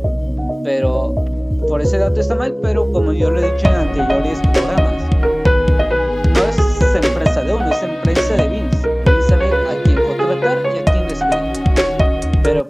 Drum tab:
HH |x-x-x-x-x---x-x-|x---x-x-x-xxx-x-|----------------|----------------|
CP |----------------|----------------|--------x-------|--------x-----x-|
SD |----------------|----------------|--------o-------|--------o-----o-|
BD |----------------|----------------|o------o--o--o--|o-o----o--o-o---|

HH |----------------|----------------|x-x-x-x-x---x-x-|
CP |--------x-------|----------------|--------x-------|
SD |--------o-------|----------------|--------o-------|
BD |o------o--o--o--|o-o----o--------|o------o--o--o--|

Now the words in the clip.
Pero por ese dato está mal, pero como yo lo he dicho en anteriores programas, no es empresa de uno, es empresa de Vince. Vince sabe a quién contratar y a quién despedir. Pero